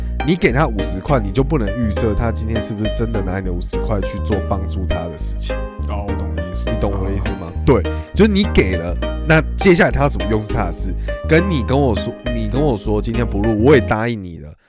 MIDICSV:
0, 0, Header, 1, 4, 480
1, 0, Start_track
1, 0, Tempo, 588235
1, 1123, Time_signature, 4, 2, 24, 8
1, 11365, End_track
2, 0, Start_track
2, 0, Title_t, "Five-string banjo"
2, 0, Program_c, 0, 105
2, 0, Note_on_c, 0, 75, 91
2, 159, Note_off_c, 0, 75, 0
2, 163, Note_on_c, 0, 79, 110
2, 640, Note_off_c, 0, 79, 0
2, 643, Note_on_c, 0, 75, 82
2, 984, Note_off_c, 0, 75, 0
2, 1364, Note_on_c, 0, 74, 84
2, 1601, Note_off_c, 0, 74, 0
2, 1605, Note_on_c, 0, 72, 92
2, 2082, Note_off_c, 0, 72, 0
2, 2085, Note_on_c, 0, 75, 114
2, 2150, Note_off_c, 0, 75, 0
2, 2323, Note_on_c, 0, 75, 98
2, 2770, Note_off_c, 0, 75, 0
2, 3284, Note_on_c, 0, 72, 86
2, 3521, Note_off_c, 0, 72, 0
2, 3524, Note_on_c, 0, 74, 95
2, 3971, Note_off_c, 0, 74, 0
2, 4002, Note_on_c, 0, 75, 111
2, 4481, Note_off_c, 0, 75, 0
2, 4484, Note_on_c, 0, 72, 85
2, 4825, Note_off_c, 0, 72, 0
2, 5202, Note_on_c, 0, 74, 83
2, 5426, Note_off_c, 0, 74, 0
2, 5442, Note_on_c, 0, 75, 90
2, 5918, Note_off_c, 0, 75, 0
2, 5921, Note_on_c, 0, 79, 115
2, 6369, Note_off_c, 0, 79, 0
2, 6402, Note_on_c, 0, 75, 87
2, 6744, Note_off_c, 0, 75, 0
2, 7123, Note_on_c, 0, 74, 81
2, 7188, Note_off_c, 0, 74, 0
2, 7363, Note_on_c, 0, 75, 94
2, 7810, Note_off_c, 0, 75, 0
2, 7842, Note_on_c, 0, 79, 110
2, 8290, Note_off_c, 0, 79, 0
2, 8322, Note_on_c, 0, 75, 87
2, 8664, Note_off_c, 0, 75, 0
2, 9043, Note_on_c, 0, 74, 86
2, 9266, Note_off_c, 0, 74, 0
2, 9284, Note_on_c, 0, 72, 96
2, 9764, Note_on_c, 0, 75, 109
2, 9778, Note_off_c, 0, 72, 0
2, 9996, Note_off_c, 0, 75, 0
2, 10006, Note_on_c, 0, 75, 100
2, 10452, Note_off_c, 0, 75, 0
2, 10965, Note_on_c, 0, 74, 94
2, 11029, Note_off_c, 0, 74, 0
2, 11205, Note_on_c, 0, 75, 114
2, 11365, Note_off_c, 0, 75, 0
2, 11365, End_track
3, 0, Start_track
3, 0, Title_t, "Synth stab"
3, 0, Program_c, 1, 62
3, 161, Note_on_c, 1, 58, 72
3, 162, Note_on_c, 1, 62, 65
3, 163, Note_on_c, 1, 63, 69
3, 164, Note_on_c, 1, 67, 67
3, 165, Note_on_c, 1, 70, 78
3, 558, Note_off_c, 1, 58, 0
3, 559, Note_off_c, 1, 62, 0
3, 559, Note_off_c, 1, 63, 0
3, 560, Note_off_c, 1, 67, 0
3, 560, Note_off_c, 1, 70, 0
3, 641, Note_on_c, 1, 58, 91
3, 642, Note_on_c, 1, 62, 83
3, 643, Note_on_c, 1, 63, 84
3, 644, Note_on_c, 1, 67, 80
3, 645, Note_on_c, 1, 70, 100
3, 873, Note_off_c, 1, 63, 0
3, 874, Note_off_c, 1, 67, 0
3, 880, Note_on_c, 1, 56, 87
3, 881, Note_on_c, 1, 60, 76
3, 882, Note_off_c, 1, 58, 0
3, 882, Note_off_c, 1, 62, 0
3, 883, Note_on_c, 1, 63, 78
3, 884, Note_off_c, 1, 70, 0
3, 884, Note_on_c, 1, 67, 76
3, 885, Note_on_c, 1, 68, 92
3, 1474, Note_off_c, 1, 56, 0
3, 1475, Note_off_c, 1, 60, 0
3, 1476, Note_off_c, 1, 63, 0
3, 1476, Note_off_c, 1, 67, 0
3, 1477, Note_off_c, 1, 68, 0
3, 1601, Note_on_c, 1, 56, 93
3, 1602, Note_on_c, 1, 60, 86
3, 1603, Note_on_c, 1, 63, 86
3, 1604, Note_on_c, 1, 67, 86
3, 1605, Note_on_c, 1, 68, 105
3, 1998, Note_off_c, 1, 56, 0
3, 1999, Note_off_c, 1, 60, 0
3, 1999, Note_off_c, 1, 63, 0
3, 1999, Note_off_c, 1, 67, 0
3, 2000, Note_off_c, 1, 68, 0
3, 2082, Note_on_c, 1, 56, 89
3, 2082, Note_on_c, 1, 60, 77
3, 2084, Note_on_c, 1, 63, 78
3, 2084, Note_on_c, 1, 67, 79
3, 2086, Note_on_c, 1, 68, 97
3, 2478, Note_off_c, 1, 56, 0
3, 2479, Note_off_c, 1, 60, 0
3, 2479, Note_off_c, 1, 63, 0
3, 2480, Note_off_c, 1, 67, 0
3, 2481, Note_off_c, 1, 68, 0
3, 2561, Note_on_c, 1, 56, 85
3, 2563, Note_on_c, 1, 60, 73
3, 2564, Note_on_c, 1, 63, 74
3, 2564, Note_on_c, 1, 67, 74
3, 2566, Note_on_c, 1, 68, 93
3, 2958, Note_off_c, 1, 56, 0
3, 2959, Note_off_c, 1, 60, 0
3, 2959, Note_off_c, 1, 63, 0
3, 2960, Note_off_c, 1, 67, 0
3, 2961, Note_off_c, 1, 68, 0
3, 3041, Note_on_c, 1, 56, 91
3, 3042, Note_on_c, 1, 60, 83
3, 3044, Note_on_c, 1, 63, 85
3, 3044, Note_on_c, 1, 67, 81
3, 3046, Note_on_c, 1, 70, 104
3, 3438, Note_off_c, 1, 56, 0
3, 3439, Note_off_c, 1, 60, 0
3, 3440, Note_off_c, 1, 63, 0
3, 3440, Note_off_c, 1, 67, 0
3, 3441, Note_off_c, 1, 70, 0
3, 3521, Note_on_c, 1, 56, 82
3, 3522, Note_on_c, 1, 60, 72
3, 3523, Note_on_c, 1, 63, 75
3, 3524, Note_on_c, 1, 67, 72
3, 3524, Note_on_c, 1, 68, 91
3, 3918, Note_off_c, 1, 56, 0
3, 3919, Note_off_c, 1, 60, 0
3, 3919, Note_off_c, 1, 63, 0
3, 3920, Note_off_c, 1, 67, 0
3, 3920, Note_off_c, 1, 68, 0
3, 4001, Note_on_c, 1, 56, 75
3, 4002, Note_on_c, 1, 60, 66
3, 4003, Note_on_c, 1, 63, 65
3, 4004, Note_on_c, 1, 67, 69
3, 4005, Note_on_c, 1, 70, 83
3, 4398, Note_off_c, 1, 56, 0
3, 4399, Note_off_c, 1, 60, 0
3, 4399, Note_off_c, 1, 63, 0
3, 4400, Note_off_c, 1, 67, 0
3, 4400, Note_off_c, 1, 70, 0
3, 4480, Note_on_c, 1, 56, 92
3, 4481, Note_on_c, 1, 60, 82
3, 4482, Note_on_c, 1, 63, 84
3, 4483, Note_on_c, 1, 67, 82
3, 4484, Note_on_c, 1, 68, 103
3, 4878, Note_off_c, 1, 56, 0
3, 4878, Note_off_c, 1, 60, 0
3, 4879, Note_off_c, 1, 63, 0
3, 4879, Note_off_c, 1, 67, 0
3, 4880, Note_off_c, 1, 68, 0
3, 4962, Note_on_c, 1, 58, 96
3, 4962, Note_on_c, 1, 62, 88
3, 4963, Note_on_c, 1, 63, 85
3, 4964, Note_on_c, 1, 67, 89
3, 4965, Note_on_c, 1, 70, 106
3, 5358, Note_off_c, 1, 58, 0
3, 5359, Note_off_c, 1, 62, 0
3, 5359, Note_off_c, 1, 63, 0
3, 5360, Note_off_c, 1, 67, 0
3, 5360, Note_off_c, 1, 70, 0
3, 5441, Note_on_c, 1, 58, 87
3, 5444, Note_on_c, 1, 63, 82
3, 5444, Note_on_c, 1, 67, 86
3, 5445, Note_on_c, 1, 72, 101
3, 5838, Note_off_c, 1, 58, 0
3, 5840, Note_off_c, 1, 63, 0
3, 5840, Note_off_c, 1, 67, 0
3, 5840, Note_off_c, 1, 72, 0
3, 5921, Note_on_c, 1, 58, 86
3, 5922, Note_on_c, 1, 62, 77
3, 5923, Note_on_c, 1, 63, 77
3, 5924, Note_on_c, 1, 67, 81
3, 5925, Note_on_c, 1, 70, 91
3, 6318, Note_off_c, 1, 58, 0
3, 6319, Note_off_c, 1, 62, 0
3, 6319, Note_off_c, 1, 63, 0
3, 6320, Note_off_c, 1, 67, 0
3, 6320, Note_off_c, 1, 70, 0
3, 6401, Note_on_c, 1, 58, 85
3, 6403, Note_on_c, 1, 63, 70
3, 6404, Note_on_c, 1, 67, 73
3, 6405, Note_on_c, 1, 70, 92
3, 6798, Note_off_c, 1, 58, 0
3, 6799, Note_off_c, 1, 63, 0
3, 6800, Note_off_c, 1, 67, 0
3, 6800, Note_off_c, 1, 70, 0
3, 6880, Note_on_c, 1, 58, 95
3, 6882, Note_on_c, 1, 62, 80
3, 6882, Note_on_c, 1, 63, 82
3, 6884, Note_on_c, 1, 67, 84
3, 6885, Note_on_c, 1, 72, 102
3, 7278, Note_off_c, 1, 58, 0
3, 7279, Note_off_c, 1, 62, 0
3, 7279, Note_off_c, 1, 63, 0
3, 7279, Note_off_c, 1, 67, 0
3, 7280, Note_off_c, 1, 72, 0
3, 7361, Note_on_c, 1, 58, 81
3, 7363, Note_on_c, 1, 63, 74
3, 7364, Note_on_c, 1, 67, 71
3, 7365, Note_on_c, 1, 70, 87
3, 7758, Note_off_c, 1, 58, 0
3, 7759, Note_off_c, 1, 63, 0
3, 7760, Note_off_c, 1, 67, 0
3, 7760, Note_off_c, 1, 70, 0
3, 7841, Note_on_c, 1, 58, 75
3, 7842, Note_on_c, 1, 62, 68
3, 7843, Note_on_c, 1, 63, 68
3, 7844, Note_on_c, 1, 67, 66
3, 7845, Note_on_c, 1, 70, 82
3, 8238, Note_off_c, 1, 58, 0
3, 8239, Note_off_c, 1, 62, 0
3, 8239, Note_off_c, 1, 63, 0
3, 8240, Note_off_c, 1, 67, 0
3, 8240, Note_off_c, 1, 70, 0
3, 8320, Note_on_c, 1, 58, 90
3, 8321, Note_on_c, 1, 62, 85
3, 8323, Note_on_c, 1, 63, 84
3, 8324, Note_on_c, 1, 67, 84
3, 8324, Note_on_c, 1, 72, 100
3, 8553, Note_off_c, 1, 63, 0
3, 8554, Note_off_c, 1, 67, 0
3, 8561, Note_on_c, 1, 56, 85
3, 8562, Note_off_c, 1, 58, 0
3, 8562, Note_off_c, 1, 62, 0
3, 8562, Note_on_c, 1, 60, 75
3, 8563, Note_on_c, 1, 63, 74
3, 8564, Note_off_c, 1, 72, 0
3, 8564, Note_on_c, 1, 67, 78
3, 8565, Note_on_c, 1, 68, 90
3, 9155, Note_off_c, 1, 56, 0
3, 9155, Note_off_c, 1, 60, 0
3, 9156, Note_off_c, 1, 63, 0
3, 9156, Note_off_c, 1, 67, 0
3, 9157, Note_off_c, 1, 68, 0
3, 9281, Note_on_c, 1, 56, 90
3, 9282, Note_on_c, 1, 60, 81
3, 9283, Note_on_c, 1, 63, 84
3, 9284, Note_on_c, 1, 67, 85
3, 9285, Note_on_c, 1, 68, 102
3, 9678, Note_off_c, 1, 56, 0
3, 9679, Note_off_c, 1, 60, 0
3, 9679, Note_off_c, 1, 63, 0
3, 9680, Note_off_c, 1, 67, 0
3, 9680, Note_off_c, 1, 68, 0
3, 9761, Note_on_c, 1, 56, 87
3, 9762, Note_on_c, 1, 60, 75
3, 9763, Note_on_c, 1, 63, 80
3, 9764, Note_on_c, 1, 67, 79
3, 9765, Note_on_c, 1, 68, 97
3, 10158, Note_off_c, 1, 56, 0
3, 10159, Note_off_c, 1, 60, 0
3, 10159, Note_off_c, 1, 63, 0
3, 10160, Note_off_c, 1, 67, 0
3, 10160, Note_off_c, 1, 68, 0
3, 10241, Note_on_c, 1, 56, 84
3, 10242, Note_on_c, 1, 60, 73
3, 10243, Note_on_c, 1, 63, 76
3, 10244, Note_on_c, 1, 67, 72
3, 10245, Note_on_c, 1, 68, 88
3, 10638, Note_off_c, 1, 56, 0
3, 10639, Note_off_c, 1, 60, 0
3, 10639, Note_off_c, 1, 63, 0
3, 10640, Note_off_c, 1, 67, 0
3, 10640, Note_off_c, 1, 68, 0
3, 10721, Note_on_c, 1, 56, 93
3, 10722, Note_on_c, 1, 58, 85
3, 10723, Note_on_c, 1, 62, 85
3, 10724, Note_on_c, 1, 65, 84
3, 10725, Note_on_c, 1, 68, 99
3, 11118, Note_off_c, 1, 56, 0
3, 11119, Note_off_c, 1, 58, 0
3, 11119, Note_off_c, 1, 62, 0
3, 11120, Note_off_c, 1, 65, 0
3, 11120, Note_off_c, 1, 68, 0
3, 11201, Note_on_c, 1, 56, 77
3, 11202, Note_on_c, 1, 58, 71
3, 11203, Note_on_c, 1, 62, 72
3, 11204, Note_on_c, 1, 65, 74
3, 11205, Note_on_c, 1, 68, 90
3, 11365, Note_off_c, 1, 56, 0
3, 11365, Note_off_c, 1, 58, 0
3, 11365, Note_off_c, 1, 62, 0
3, 11365, Note_off_c, 1, 65, 0
3, 11365, Note_off_c, 1, 68, 0
3, 11365, End_track
4, 0, Start_track
4, 0, Title_t, "Analog synth bass"
4, 0, Program_c, 2, 38
4, 0, Note_on_c, 2, 34, 102
4, 206, Note_off_c, 2, 34, 0
4, 403, Note_on_c, 2, 33, 90
4, 769, Note_off_c, 2, 33, 0
4, 883, Note_on_c, 2, 32, 92
4, 1066, Note_off_c, 2, 32, 0
4, 1123, Note_on_c, 2, 32, 109
4, 1403, Note_off_c, 2, 32, 0
4, 1490, Note_on_c, 2, 39, 99
4, 2125, Note_off_c, 2, 39, 0
4, 2323, Note_on_c, 2, 32, 90
4, 2689, Note_off_c, 2, 32, 0
4, 2803, Note_on_c, 2, 31, 97
4, 2986, Note_off_c, 2, 31, 0
4, 3043, Note_on_c, 2, 32, 107
4, 3323, Note_off_c, 2, 32, 0
4, 3410, Note_on_c, 2, 39, 101
4, 4045, Note_off_c, 2, 39, 0
4, 4242, Note_on_c, 2, 32, 95
4, 4609, Note_off_c, 2, 32, 0
4, 4722, Note_on_c, 2, 38, 94
4, 4905, Note_off_c, 2, 38, 0
4, 4963, Note_on_c, 2, 39, 111
4, 5243, Note_off_c, 2, 39, 0
4, 5330, Note_on_c, 2, 34, 103
4, 5965, Note_off_c, 2, 34, 0
4, 6163, Note_on_c, 2, 39, 96
4, 6529, Note_off_c, 2, 39, 0
4, 6643, Note_on_c, 2, 38, 95
4, 6826, Note_off_c, 2, 38, 0
4, 6883, Note_on_c, 2, 39, 111
4, 7163, Note_off_c, 2, 39, 0
4, 7250, Note_on_c, 2, 34, 103
4, 7885, Note_off_c, 2, 34, 0
4, 8083, Note_on_c, 2, 34, 95
4, 8449, Note_off_c, 2, 34, 0
4, 8563, Note_on_c, 2, 32, 95
4, 8746, Note_off_c, 2, 32, 0
4, 8804, Note_on_c, 2, 32, 110
4, 9083, Note_off_c, 2, 32, 0
4, 9170, Note_on_c, 2, 39, 101
4, 9805, Note_off_c, 2, 39, 0
4, 10004, Note_on_c, 2, 32, 98
4, 10370, Note_off_c, 2, 32, 0
4, 10483, Note_on_c, 2, 31, 93
4, 10666, Note_off_c, 2, 31, 0
4, 10723, Note_on_c, 2, 34, 108
4, 11003, Note_off_c, 2, 34, 0
4, 11090, Note_on_c, 2, 41, 102
4, 11365, Note_off_c, 2, 41, 0
4, 11365, End_track
0, 0, End_of_file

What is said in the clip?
你给他五十块，你就不能预设他今天是不是真的拿你的五十块去做帮助他的事情。哦，我懂你意思，你懂我的意思嗯？吗？对，就是你给了，那接下来他要怎么用是他的事。跟你跟我说，你跟我说今天不录，我也答应你了。